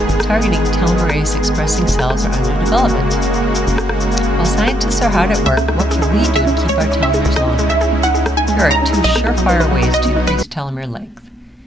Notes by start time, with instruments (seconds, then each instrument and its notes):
Already playing: supersaw synth D#3 G#3 B3 G#4
0.09 analog synth bass G#1, shaker
0.20 cross-stick, shaker
0.42 shaker
0.53 shaker
0.65 shaker
0.87 shaker
0.98 shaker
1.09 cross-stick, shaker
1.31 shaker
1.43 shaker
1.55 shaker
1.76 shaker
1.88 analog synth bass F#1, supersaw synth C#3 A#3 F#4, shaker
1.99 cross-stick, shaker
2.10 cross-stick
2.21 shaker
2.33 shaker
2.44 shaker
2.66 shaker
2.78 shaker
2.89 shaker
3.11 shaker
3.22 shaker
3.34 shaker
3.55 shaker
3.67 analog synth bass F#1, shaker
3.78 cross-stick, shaker
3.89 cross-stick
4.01 shaker
4.12 shaker
4.23 shaker
4.45 shaker
4.57 shaker
4.67 cross-stick, shaker
4.91 shaker
5.01 shaker
5.12 shaker
5.35 shaker
5.46 analog synth bass C#2, synth arpeggio sound G#3, supersaw synth C#4 D#4 E4, synth pluck E5, shaker
5.57 synth arpeggio sound C#4, cross-stick, shaker
5.68 synth arpeggio sound D#4, cross-stick
5.80 synth arpeggio sound G#3, shaker
5.91 synth arpeggio sound G#4, shaker
6.02 synth arpeggio sound G#4, shaker
6.13 synth arpeggio sound G#3
6.24 synth arpeggio sound E4, shaker
6.36 synth arpeggio sound G#4, synth pluck E5, shaker
6.47 synth arpeggio sound C#4, shaker
6.58 synth arpeggio sound D#4
6.69 synth arpeggio sound G#3, synth pluck C#5, shaker
6.80 synth arpeggio sound G#3, shaker
6.91 synth arpeggio sound C#5, shaker
7.03 synth arpeggio sound C#4, synth pluck E5
7.14 synth arpeggio sound G#4, shaker
7.25 analog synth bass C#2, synth arpeggio sound G#3, shaker
7.36 synth arpeggio sound C#4, synth pluck D#5, cross-stick, shaker
7.48 synth arpeggio sound D#4
7.59 synth arpeggio sound G#3, shaker
7.70 synth arpeggio sound G#4, synth pluck E5, shaker
7.81 synth arpeggio sound G#4, shaker
7.92 synth arpeggio sound G#3
8.03 synth arpeggio sound E4, synth pluck F#5, shaker
8.15 synth arpeggio sound G#4, shaker
8.26 synth arpeggio sound C#4, cross-stick, shaker
8.37 synth arpeggio sound D#4, synth pluck G#5
8.48 synth arpeggio sound G#3, shaker
8.59 synth arpeggio sound G#3, shaker
8.71 synth arpeggio sound C#5, synth pluck A#5, shaker
8.82 synth arpeggio sound C#4
8.93 synth arpeggio sound G#4, shaker
9.04 analog synth bass B1, synth arpeggio sound F#3, supersaw synth F#3 B3 F#4, synth pluck D#5, shaker
9.15 synth arpeggio sound B3, cross-stick, shaker
9.27 synth arpeggio sound D#4, cross-stick
9.38 synth arpeggio sound F#3, shaker
9.49 synth arpeggio sound B4, shaker
9.60 synth arpeggio sound B4, shaker
9.71 synth arpeggio sound F#3
9.83 synth arpeggio sound F#4, shaker
9.94 synth arpeggio sound B4, synth pluck D#5, shaker
10.05 synth arpeggio sound B3, shaker
10.16 synth arpeggio sound D#4
10.27 synth arpeggio sound F#3, synth pluck B4, shaker
10.39 synth arpeggio sound F#3, shaker